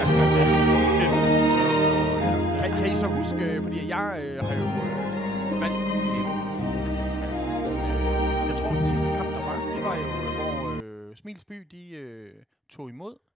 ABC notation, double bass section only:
X:1
M:6/8
L:1/8
Q:3/8=55
K:Ebmix
V:1 name="Double bass section" clef=bass
E,,6 | F,,4- F,, z | A,,,3 A,,,3 | C,,3 C,,3 |
E,,3 E,,3 |]